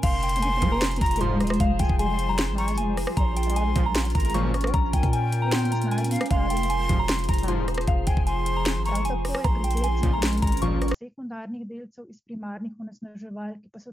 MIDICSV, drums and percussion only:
0, 0, Header, 1, 2, 480
1, 0, Start_track
1, 0, Key_signature, -4, "minor"
1, 0, Tempo, 392157
1, 39, Time_signature, 4, 2, 24, 8
1, 13397, End_track
2, 0, Start_track
2, 0, Title_t, "Drums"
2, 39, Note_on_c, 9, 36, 118
2, 39, Note_on_c, 9, 42, 74
2, 39, Note_on_c, 9, 49, 97
2, 161, Note_off_c, 9, 36, 0
2, 161, Note_off_c, 9, 42, 0
2, 161, Note_off_c, 9, 49, 0
2, 279, Note_on_c, 9, 42, 77
2, 359, Note_off_c, 9, 42, 0
2, 359, Note_on_c, 9, 42, 77
2, 439, Note_off_c, 9, 42, 0
2, 439, Note_on_c, 9, 42, 81
2, 520, Note_off_c, 9, 42, 0
2, 520, Note_on_c, 9, 42, 78
2, 642, Note_off_c, 9, 42, 0
2, 758, Note_on_c, 9, 36, 103
2, 758, Note_on_c, 9, 42, 85
2, 880, Note_off_c, 9, 42, 0
2, 881, Note_off_c, 9, 36, 0
2, 999, Note_on_c, 9, 42, 78
2, 1000, Note_on_c, 9, 38, 116
2, 1059, Note_off_c, 9, 42, 0
2, 1059, Note_on_c, 9, 42, 69
2, 1119, Note_off_c, 9, 42, 0
2, 1119, Note_on_c, 9, 42, 58
2, 1122, Note_off_c, 9, 38, 0
2, 1179, Note_off_c, 9, 42, 0
2, 1179, Note_on_c, 9, 42, 46
2, 1239, Note_off_c, 9, 42, 0
2, 1239, Note_on_c, 9, 42, 69
2, 1240, Note_on_c, 9, 36, 109
2, 1299, Note_off_c, 9, 42, 0
2, 1299, Note_on_c, 9, 42, 69
2, 1359, Note_off_c, 9, 42, 0
2, 1359, Note_on_c, 9, 42, 68
2, 1363, Note_off_c, 9, 36, 0
2, 1419, Note_off_c, 9, 42, 0
2, 1419, Note_on_c, 9, 42, 69
2, 1477, Note_off_c, 9, 42, 0
2, 1477, Note_on_c, 9, 42, 72
2, 1599, Note_off_c, 9, 42, 0
2, 1719, Note_on_c, 9, 37, 70
2, 1719, Note_on_c, 9, 42, 53
2, 1799, Note_off_c, 9, 42, 0
2, 1799, Note_on_c, 9, 42, 53
2, 1838, Note_off_c, 9, 37, 0
2, 1838, Note_on_c, 9, 37, 106
2, 1879, Note_off_c, 9, 42, 0
2, 1879, Note_on_c, 9, 42, 53
2, 1959, Note_off_c, 9, 42, 0
2, 1959, Note_on_c, 9, 36, 121
2, 1959, Note_on_c, 9, 42, 77
2, 1961, Note_off_c, 9, 37, 0
2, 2081, Note_off_c, 9, 42, 0
2, 2082, Note_off_c, 9, 36, 0
2, 2195, Note_on_c, 9, 42, 88
2, 2199, Note_on_c, 9, 36, 99
2, 2317, Note_off_c, 9, 42, 0
2, 2319, Note_off_c, 9, 36, 0
2, 2319, Note_on_c, 9, 36, 105
2, 2440, Note_on_c, 9, 42, 79
2, 2441, Note_off_c, 9, 36, 0
2, 2562, Note_off_c, 9, 42, 0
2, 2678, Note_on_c, 9, 42, 85
2, 2800, Note_off_c, 9, 42, 0
2, 2917, Note_on_c, 9, 42, 79
2, 2920, Note_on_c, 9, 38, 111
2, 3040, Note_off_c, 9, 42, 0
2, 3043, Note_off_c, 9, 38, 0
2, 3159, Note_on_c, 9, 42, 50
2, 3279, Note_off_c, 9, 42, 0
2, 3279, Note_on_c, 9, 42, 85
2, 3397, Note_off_c, 9, 42, 0
2, 3397, Note_on_c, 9, 42, 76
2, 3520, Note_off_c, 9, 42, 0
2, 3640, Note_on_c, 9, 37, 75
2, 3640, Note_on_c, 9, 46, 65
2, 3759, Note_off_c, 9, 37, 0
2, 3759, Note_on_c, 9, 37, 106
2, 3762, Note_off_c, 9, 46, 0
2, 3879, Note_on_c, 9, 36, 116
2, 3879, Note_on_c, 9, 42, 74
2, 3881, Note_off_c, 9, 37, 0
2, 4001, Note_off_c, 9, 36, 0
2, 4001, Note_off_c, 9, 42, 0
2, 4119, Note_on_c, 9, 42, 78
2, 4199, Note_off_c, 9, 42, 0
2, 4199, Note_on_c, 9, 42, 78
2, 4279, Note_off_c, 9, 42, 0
2, 4279, Note_on_c, 9, 42, 79
2, 4360, Note_off_c, 9, 42, 0
2, 4360, Note_on_c, 9, 42, 79
2, 4482, Note_off_c, 9, 42, 0
2, 4597, Note_on_c, 9, 42, 84
2, 4598, Note_on_c, 9, 36, 102
2, 4720, Note_off_c, 9, 42, 0
2, 4721, Note_off_c, 9, 36, 0
2, 4839, Note_on_c, 9, 42, 77
2, 4840, Note_on_c, 9, 38, 111
2, 4899, Note_off_c, 9, 42, 0
2, 4899, Note_on_c, 9, 42, 65
2, 4959, Note_off_c, 9, 42, 0
2, 4959, Note_on_c, 9, 42, 59
2, 4962, Note_off_c, 9, 38, 0
2, 5019, Note_off_c, 9, 42, 0
2, 5019, Note_on_c, 9, 42, 47
2, 5079, Note_off_c, 9, 42, 0
2, 5079, Note_on_c, 9, 42, 69
2, 5080, Note_on_c, 9, 36, 107
2, 5139, Note_off_c, 9, 42, 0
2, 5139, Note_on_c, 9, 42, 72
2, 5199, Note_off_c, 9, 42, 0
2, 5199, Note_on_c, 9, 42, 68
2, 5202, Note_off_c, 9, 36, 0
2, 5259, Note_off_c, 9, 42, 0
2, 5259, Note_on_c, 9, 42, 70
2, 5317, Note_off_c, 9, 42, 0
2, 5317, Note_on_c, 9, 42, 74
2, 5439, Note_off_c, 9, 42, 0
2, 5559, Note_on_c, 9, 37, 73
2, 5559, Note_on_c, 9, 42, 52
2, 5639, Note_off_c, 9, 42, 0
2, 5639, Note_on_c, 9, 42, 53
2, 5679, Note_off_c, 9, 37, 0
2, 5679, Note_on_c, 9, 37, 105
2, 5719, Note_off_c, 9, 42, 0
2, 5719, Note_on_c, 9, 42, 54
2, 5798, Note_off_c, 9, 42, 0
2, 5798, Note_on_c, 9, 42, 74
2, 5799, Note_on_c, 9, 36, 125
2, 5801, Note_off_c, 9, 37, 0
2, 5921, Note_off_c, 9, 36, 0
2, 5921, Note_off_c, 9, 42, 0
2, 6039, Note_on_c, 9, 36, 100
2, 6039, Note_on_c, 9, 42, 93
2, 6158, Note_off_c, 9, 36, 0
2, 6158, Note_on_c, 9, 36, 103
2, 6159, Note_off_c, 9, 42, 0
2, 6159, Note_on_c, 9, 42, 57
2, 6280, Note_off_c, 9, 42, 0
2, 6280, Note_on_c, 9, 42, 80
2, 6281, Note_off_c, 9, 36, 0
2, 6402, Note_off_c, 9, 42, 0
2, 6517, Note_on_c, 9, 42, 86
2, 6640, Note_off_c, 9, 42, 0
2, 6759, Note_on_c, 9, 38, 109
2, 6759, Note_on_c, 9, 42, 78
2, 6839, Note_off_c, 9, 42, 0
2, 6839, Note_on_c, 9, 42, 63
2, 6882, Note_off_c, 9, 38, 0
2, 6919, Note_off_c, 9, 42, 0
2, 6919, Note_on_c, 9, 42, 46
2, 6999, Note_off_c, 9, 42, 0
2, 6999, Note_on_c, 9, 42, 68
2, 7119, Note_off_c, 9, 42, 0
2, 7119, Note_on_c, 9, 42, 69
2, 7239, Note_off_c, 9, 42, 0
2, 7239, Note_on_c, 9, 42, 47
2, 7318, Note_off_c, 9, 42, 0
2, 7318, Note_on_c, 9, 42, 62
2, 7399, Note_off_c, 9, 42, 0
2, 7399, Note_on_c, 9, 42, 78
2, 7479, Note_off_c, 9, 42, 0
2, 7479, Note_on_c, 9, 42, 52
2, 7479, Note_on_c, 9, 46, 66
2, 7539, Note_off_c, 9, 42, 0
2, 7539, Note_on_c, 9, 42, 53
2, 7598, Note_off_c, 9, 42, 0
2, 7598, Note_on_c, 9, 37, 108
2, 7598, Note_on_c, 9, 42, 54
2, 7601, Note_off_c, 9, 46, 0
2, 7658, Note_off_c, 9, 42, 0
2, 7658, Note_on_c, 9, 42, 52
2, 7718, Note_off_c, 9, 42, 0
2, 7718, Note_on_c, 9, 42, 75
2, 7719, Note_on_c, 9, 36, 120
2, 7720, Note_off_c, 9, 37, 0
2, 7840, Note_off_c, 9, 42, 0
2, 7841, Note_off_c, 9, 36, 0
2, 7958, Note_on_c, 9, 42, 77
2, 8038, Note_off_c, 9, 42, 0
2, 8038, Note_on_c, 9, 42, 75
2, 8119, Note_off_c, 9, 42, 0
2, 8119, Note_on_c, 9, 42, 79
2, 8199, Note_off_c, 9, 42, 0
2, 8199, Note_on_c, 9, 42, 80
2, 8322, Note_off_c, 9, 42, 0
2, 8437, Note_on_c, 9, 42, 86
2, 8438, Note_on_c, 9, 36, 103
2, 8559, Note_off_c, 9, 42, 0
2, 8560, Note_off_c, 9, 36, 0
2, 8679, Note_on_c, 9, 38, 111
2, 8679, Note_on_c, 9, 42, 78
2, 8738, Note_off_c, 9, 42, 0
2, 8738, Note_on_c, 9, 42, 66
2, 8799, Note_off_c, 9, 42, 0
2, 8799, Note_on_c, 9, 42, 58
2, 8802, Note_off_c, 9, 38, 0
2, 8859, Note_off_c, 9, 42, 0
2, 8859, Note_on_c, 9, 42, 49
2, 8919, Note_off_c, 9, 42, 0
2, 8919, Note_on_c, 9, 42, 69
2, 8920, Note_on_c, 9, 36, 107
2, 8979, Note_off_c, 9, 42, 0
2, 8979, Note_on_c, 9, 42, 67
2, 9039, Note_off_c, 9, 42, 0
2, 9039, Note_on_c, 9, 42, 69
2, 9042, Note_off_c, 9, 36, 0
2, 9099, Note_off_c, 9, 42, 0
2, 9099, Note_on_c, 9, 42, 67
2, 9157, Note_off_c, 9, 42, 0
2, 9157, Note_on_c, 9, 42, 71
2, 9279, Note_off_c, 9, 42, 0
2, 9399, Note_on_c, 9, 37, 73
2, 9399, Note_on_c, 9, 42, 53
2, 9479, Note_off_c, 9, 42, 0
2, 9479, Note_on_c, 9, 42, 53
2, 9518, Note_off_c, 9, 37, 0
2, 9518, Note_on_c, 9, 37, 108
2, 9559, Note_off_c, 9, 42, 0
2, 9559, Note_on_c, 9, 42, 52
2, 9639, Note_off_c, 9, 42, 0
2, 9639, Note_on_c, 9, 36, 121
2, 9639, Note_on_c, 9, 42, 74
2, 9641, Note_off_c, 9, 37, 0
2, 9761, Note_off_c, 9, 42, 0
2, 9762, Note_off_c, 9, 36, 0
2, 9875, Note_on_c, 9, 42, 89
2, 9879, Note_on_c, 9, 36, 101
2, 9997, Note_off_c, 9, 42, 0
2, 9999, Note_off_c, 9, 36, 0
2, 9999, Note_on_c, 9, 36, 102
2, 10120, Note_on_c, 9, 42, 81
2, 10121, Note_off_c, 9, 36, 0
2, 10242, Note_off_c, 9, 42, 0
2, 10357, Note_on_c, 9, 42, 84
2, 10480, Note_off_c, 9, 42, 0
2, 10597, Note_on_c, 9, 42, 78
2, 10600, Note_on_c, 9, 38, 114
2, 10719, Note_off_c, 9, 42, 0
2, 10722, Note_off_c, 9, 38, 0
2, 10839, Note_on_c, 9, 42, 49
2, 10959, Note_off_c, 9, 42, 0
2, 10959, Note_on_c, 9, 42, 86
2, 11077, Note_off_c, 9, 42, 0
2, 11077, Note_on_c, 9, 42, 75
2, 11199, Note_off_c, 9, 42, 0
2, 11319, Note_on_c, 9, 37, 76
2, 11320, Note_on_c, 9, 46, 68
2, 11439, Note_off_c, 9, 37, 0
2, 11439, Note_on_c, 9, 37, 106
2, 11442, Note_off_c, 9, 46, 0
2, 11559, Note_on_c, 9, 36, 122
2, 11559, Note_on_c, 9, 42, 76
2, 11562, Note_off_c, 9, 37, 0
2, 11682, Note_off_c, 9, 36, 0
2, 11682, Note_off_c, 9, 42, 0
2, 11799, Note_on_c, 9, 42, 78
2, 11880, Note_off_c, 9, 42, 0
2, 11880, Note_on_c, 9, 42, 77
2, 11959, Note_off_c, 9, 42, 0
2, 11959, Note_on_c, 9, 42, 80
2, 12040, Note_off_c, 9, 42, 0
2, 12040, Note_on_c, 9, 42, 80
2, 12163, Note_off_c, 9, 42, 0
2, 12278, Note_on_c, 9, 42, 86
2, 12279, Note_on_c, 9, 36, 104
2, 12400, Note_off_c, 9, 42, 0
2, 12401, Note_off_c, 9, 36, 0
2, 12519, Note_on_c, 9, 42, 79
2, 12520, Note_on_c, 9, 38, 113
2, 12579, Note_off_c, 9, 42, 0
2, 12579, Note_on_c, 9, 42, 65
2, 12639, Note_off_c, 9, 42, 0
2, 12639, Note_on_c, 9, 42, 59
2, 12643, Note_off_c, 9, 38, 0
2, 12699, Note_off_c, 9, 42, 0
2, 12699, Note_on_c, 9, 42, 47
2, 12759, Note_off_c, 9, 42, 0
2, 12759, Note_on_c, 9, 42, 70
2, 12760, Note_on_c, 9, 36, 109
2, 12819, Note_off_c, 9, 42, 0
2, 12819, Note_on_c, 9, 42, 71
2, 12879, Note_off_c, 9, 42, 0
2, 12879, Note_on_c, 9, 42, 68
2, 12883, Note_off_c, 9, 36, 0
2, 12939, Note_off_c, 9, 42, 0
2, 12939, Note_on_c, 9, 42, 72
2, 12997, Note_off_c, 9, 42, 0
2, 12997, Note_on_c, 9, 42, 75
2, 13119, Note_off_c, 9, 42, 0
2, 13239, Note_on_c, 9, 37, 73
2, 13239, Note_on_c, 9, 42, 52
2, 13319, Note_off_c, 9, 42, 0
2, 13319, Note_on_c, 9, 42, 52
2, 13359, Note_off_c, 9, 37, 0
2, 13359, Note_on_c, 9, 37, 103
2, 13397, Note_off_c, 9, 37, 0
2, 13397, Note_off_c, 9, 42, 0
2, 13397, End_track
0, 0, End_of_file